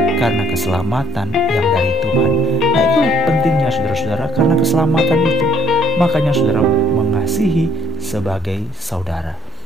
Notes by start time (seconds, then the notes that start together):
Already playing: F2 G#3 C4 D#4 G4
0.08 G#4
0.22 F4
1.34 F4
1.49 G#4
1.62 A#4
1.77 C5
2.13 C3 C#3 A#3 E4 G4
2.62 A#4
2.74 E4
3.02 C4
4.37 C3 A#3 C#4 E4 A#4
4.98 C5
5.12 A#4
5.25 C5
5.41 A#4
5.53 C5
5.68 A#4
5.82 C5
6.34 C3 A#3 C#4 E4 G4
6.60 F2 G#3 C4 D#4 G4